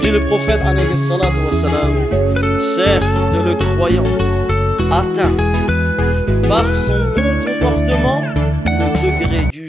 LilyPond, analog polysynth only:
\new Staff \with { instrumentName = "Analog polysynth" } { \time 4/4 \key cis \minor \tempo 4 = 101 r8. <e cis' gis'>16 r16 <e cis' gis'>16 r8 <e cis' gis'>16 r8 <e cis' gis'>8. r8 | r8. <fis cis' a'>16 r16 <fis cis' a'>16 r8 <fis cis' a'>16 r8 <fis cis' a'>8. r8 | r8. <e b gis'>16 r16 <e b gis'>16 r8 <e b gis'>16 r8 <e b gis'>8. r8 | r8. <e d' a'>16 r16 <e d' a'>16 r8 <e d' a'>16 r8 <e d' a'>8. r8 | }